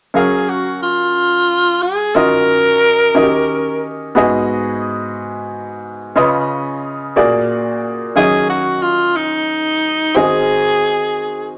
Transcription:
0.14 F#3 C#4 G#4 A#4 F5
0.49 F#4
0.83 F4
1.83 G#4
2.15 D#3 C#4 F4 F#4 A#4 D#5
3.15 D#3 C#4 F#4 A#4 D#5
3.22 G4
4.15 G#2 B3 F#4 G#4 D#5
6.16 C#3 C#4 F4 B4 D#5
7.16 A#2 A#3 F#4 G#4 D5
8.16 D#3 F#3 C#4 G#4 D#5 F5
8.50 F#4
8.82 F4
9.16 D#4
10.15 D#3 C4 F#4 G#4 D#5

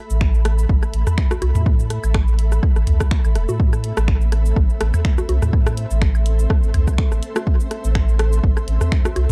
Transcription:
Already playing: A3 A4 E5 B5
0.10 A1, shaker
0.21 finger snap, kick, cross-stick, high woodblock
0.34 shaker
0.45 cross-stick, closed hi-hat
0.58 shaker
0.69 A1, kick
0.83 cross-stick, high woodblock, shaker
0.94 A1, closed hi-hat
1.07 cross-stick, mid tom, shaker
1.18 finger snap, kick
1.31 cross-stick, low bongo, shaker
1.42 C2, closed hi-hat, low bongo, high woodblock
1.55 A2, mid tom, shaker
1.66 kick, cross-stick
1.79 shaker
1.90 cross-stick, closed hi-hat
2.04 A1, high woodblock, shaker
2.14 finger snap, kick, cross-stick
2.28 shaker
2.39 closed hi-hat
2.52 cross-stick, shaker
2.63 kick, high woodblock
2.76 A1, cross-stick, shaker
2.87 C2, closed hi-hat, mid tom
3.00 kick, cross-stick, shaker
3.11 finger snap, kick
3.25 A1, high woodblock, shaker
3.35 E1, cross-stick, closed hi-hat
3.49 A2, low bongo, shaker
3.60 C4, kick
3.73 cross-stick, high woodblock, shaker
3.84 closed hi-hat
3.97 A1, cross-stick, shaker
4.08 finger snap, kick
4.21 shaker
4.32 cross-stick, closed hi-hat, high woodblock
4.46 shaker
4.56 A1, kick, cross-stick
4.70 shaker
4.81 A1, cross-stick, closed hi-hat
4.94 mid tom, high woodblock, shaker
5.05 finger snap, kick
5.18 cross-stick, low bongo, shaker
5.29 C2, closed hi-hat, low bongo
5.40 A2 C6, cross-stick, mid tom, shaker
5.53 kick, high woodblock
5.66 cross-stick, shaker
5.77 closed hi-hat
5.91 A1, shaker
6.02 finger snap, kick, cross-stick
6.15 high woodblock, shaker
6.26 closed hi-hat
6.39 shaker
6.50 kick, cross-stick
6.63 A1, shaker
6.74 C2, closed hi-hat, mid tom, high woodblock
6.87 kick, cross-stick, shaker
6.98 finger snap, kick
7.12 A1, cross-stick, shaker
7.23 closed hi-hat
7.36 cross-stick, low bongo, high woodblock, shaker
7.47 kick
7.60 shaker
7.71 cross-stick, closed hi-hat
7.84 A1, shaker
7.95 finger snap, kick, cross-stick, high woodblock
8.08 shaker
8.19 cross-stick, closed hi-hat
8.33 shaker
8.44 A1, kick
8.57 cross-stick, high woodblock, shaker
8.68 A1, closed hi-hat
8.81 cross-stick, mid tom, shaker
8.92 finger snap, kick
9.05 cross-stick, low bongo, shaker
9.16 C2, closed hi-hat, low bongo, high woodblock

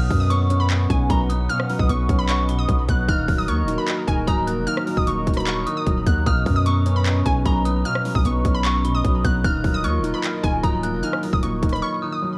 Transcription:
Already playing: B2 C#4 B4 D#5 F#5 D#6 F6
0.10 F#2 F#3, kick, open hi-hat
0.20 D#6
0.30 B3 C#6, closed hi-hat
0.50 C#4, closed hi-hat
0.60 B5
0.70 clap, closed hi-hat
0.90 B1 B2 G#5, kick, closed hi-hat
1.10 B1 F#3 A#5 B5, kick, closed hi-hat
1.29 B3 D#6, closed hi-hat
1.49 B2 F6, closed hi-hat
1.60 cross-stick
1.69 F#3, open hi-hat
1.79 B1 D#6, kick
1.89 B1 B3 C#6, closed hi-hat
2.09 B1 C#4, kick, closed hi-hat
2.19 B5
2.29 C#6, clap, closed hi-hat
2.49 B2 B5, closed hi-hat
2.59 D#6
2.69 B1 F#3, kick, closed hi-hat
2.88 B1 B3 F#6, kick, closed hi-hat
3.08 D#1 D#3 F#4 A#4 A#5 F6 F#6, kick, closed hi-hat
3.28 D#1 F#3, kick, open hi-hat
3.38 D#6
3.48 D#2 A#3 C#6 F6, closed hi-hat
3.63 D#1
3.67 D#4, closed hi-hat
3.78 B5
3.88 clap, closed hi-hat
4.07 D#1 D#3 G#5, kick, closed hi-hat
4.27 C#1 F#3 A#5 D#6, kick, closed hi-hat
4.47 A#3 F#6, closed hi-hat
4.57 F1
4.67 D#3 F6, closed hi-hat
4.77 cross-stick
4.87 F#3, open hi-hat
4.97 D#1 D#6, kick
5.07 D#1 A#3 C#6, closed hi-hat
5.27 D#1 D#4, kick, closed hi-hat
5.34 B5, cross-stick, closed hi-hat
5.40 closed hi-hat
5.47 C#6 F6, clap, closed hi-hat
5.66 D#3 D#6, closed hi-hat
5.77 D#6
5.87 D#1 F#3, kick, closed hi-hat
6.06 D#2 A#3 F#6, kick, closed hi-hat
6.26 B1 B2 C#4 B4 D#6 F6, kick, closed hi-hat
6.46 F#2 F#3, kick, open hi-hat
6.56 D#6
6.66 B3 C#6, closed hi-hat
6.86 C#4, closed hi-hat
6.96 B5
7.06 clap, closed hi-hat
7.26 B1 B2 G#5, kick, closed hi-hat
7.46 B1 F#3 A#5 B5, kick, closed hi-hat
7.65 B3 D#6, closed hi-hat
7.85 B2 F6, closed hi-hat
7.95 cross-stick
8.05 F#3, open hi-hat
8.15 B1 D#6, kick
8.25 B1 B3 C#6, closed hi-hat
8.45 B1 C#4, kick, closed hi-hat
8.54 B5
8.64 C#6, clap, closed hi-hat
8.85 B2 B5, closed hi-hat
8.95 D#6
9.04 B1 F#3, kick, closed hi-hat
9.24 B1 B3 F#6, kick, closed hi-hat
9.44 D#1 D#3 F4 A#4 D#5 F6 F#6, kick, closed hi-hat
9.64 D#1 F#3, kick, open hi-hat
9.74 D#6
9.84 D#2 A#3 C#6 F6, closed hi-hat
9.99 D#1
10.03 D#4, closed hi-hat
10.14 B5
10.24 clap, closed hi-hat
10.43 D#1 D#3 G#5, kick, closed hi-hat
10.63 C#1 F#3 A#5 D#6, kick, closed hi-hat
10.83 A#3 F#6, closed hi-hat
10.93 F1
11.03 D#3 F6, closed hi-hat
11.13 cross-stick
11.23 F#3, open hi-hat
11.33 D#1 D#6, kick
11.43 D#1 A#3 C#6, closed hi-hat
11.62 D#1 D#4, kick, closed hi-hat
11.69 B5, cross-stick, closed hi-hat
11.76 closed hi-hat
11.82 C#6 F6
12.02 D#3 D#6
12.13 D#6
12.22 F#3

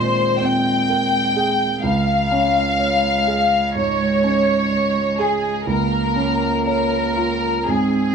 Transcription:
Already playing: D#2 A#2 G#3 C4 G#4 A#4 C5
0.41 C4 G5
0.90 A#4
1.36 G#4
1.83 C#2 G#3 F5
2.31 C#4
2.79 C#5
3.27 G#4
3.74 G#2 C#5
4.24 C#4
4.71 C#5
5.19 G#4
5.67 C#2 A#3 A#4
6.16 C#4
6.66 A#4 C#5
7.16 F4
7.67 G#2 C4 G#4

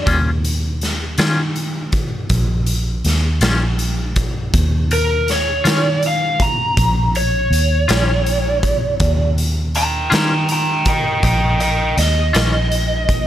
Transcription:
0.06 D#2 D#3 G3 C#4 F4, kick, closed hi-hat
0.45 closed hi-hat
0.81 snare, closed hi-hat
1.18 D#3 G3 C#4 F4, snare, closed hi-hat
1.56 closed hi-hat
1.92 kick, closed hi-hat
2.30 A#1, kick, closed hi-hat
2.66 closed hi-hat
3.04 D#2, snare, closed hi-hat
3.41 A#1 D#3 G3 C#4 F4, snare, closed hi-hat
3.79 closed hi-hat
4.16 kick, closed hi-hat
4.54 D#2, kick, closed hi-hat
4.91 A#4, closed hi-hat
5.28 C#5, snare, closed hi-hat
5.64 D#3 G3 C#4 F4, snare, closed hi-hat
6.03 closed hi-hat
6.07 F5
6.40 A#5, kick, closed hi-hat
6.77 A#1, kick, closed hi-hat
7.15 C#5, closed hi-hat
7.51 D#2, closed hi-hat
7.88 A#1 D#3 G3 C#4 F4, snare, closed hi-hat
8.26 closed hi-hat
8.63 kick, closed hi-hat
9.00 D#2, kick, closed hi-hat
9.38 closed hi-hat
9.75 G5 A#5, closed hi-hat
10.10 D#3 G3 C#4 F4, snare, closed hi-hat
10.14 G5 A#5
10.49 G5, closed hi-hat
10.53 A#5
10.85 D#5 G5, kick, closed hi-hat
11.23 A#1 D#5 G5, kick, closed hi-hat
11.60 D#5 G5, closed hi-hat
11.97 D#2 D#5, snare, closed hi-hat
12.33 A#1 D#3 G3 C#4 F4, snare, closed hi-hat
12.72 closed hi-hat
13.09 kick, closed hi-hat

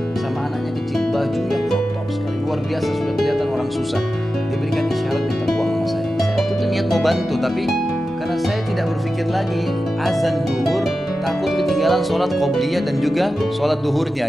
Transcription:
Already playing: A2 E3 B3 G#4
0.16 A3 F#4
0.35 E3
0.54 B3
0.76 E3
0.95 E4
1.13 A3
1.33 B3
1.50 E3 G#4
1.71 G#2 B4
1.90 E3
2.08 D4
2.27 E4
2.47 D3
2.64 E3
2.83 D4 A4
3.01 E4
3.18 G#4
3.38 E3
3.57 D4
3.75 E4
3.95 A2 F#4
4.13 E3
4.34 C#4
4.53 E3
4.72 A3 E4
4.90 E3 F#4
5.11 C#4 G#4
5.30 E3 F#4
5.48 E4
5.66 A3
5.85 C#4
6.04 E3
6.19 G#2 E5
6.38 E3 D5
6.58 B3
6.75 E4
6.91 G#3 E5
7.11 E3 F#5
7.31 B3
7.49 E4
7.68 G#5
7.89 E3
8.07 B3
8.25 E4
8.45 A2 F#5
8.66 E3
8.86 C#4
9.07 E4
9.29 A3
9.47 E3
9.66 C#4
9.86 E4
10.06 E5
10.26 E3
10.47 C#4 F#5
10.66 E4 E5
10.86 D3 D5
11.07 F#3
11.26 D4 E5
11.46 F#4 D5
11.68 F#3 C#5
11.89 D4 B4
12.09 F#3 A4
12.31 F#4 C#5
12.54 E3 B4
12.75 G#3
12.97 D4
13.18 G#4
13.36 A2 A3 C#4
13.40 A4

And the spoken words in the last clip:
sama anaknya kecil, bajunya kotor sekali, luar biasa sudah kelihatan orang susah. Dia berikan isyarat minta uang sama saya. Saya waktu itu niat mau bantu tapi karena saya tidak berpikir lagi azan duhur takut ketinggalan sholat qobliyah dan juga sholat duhurnya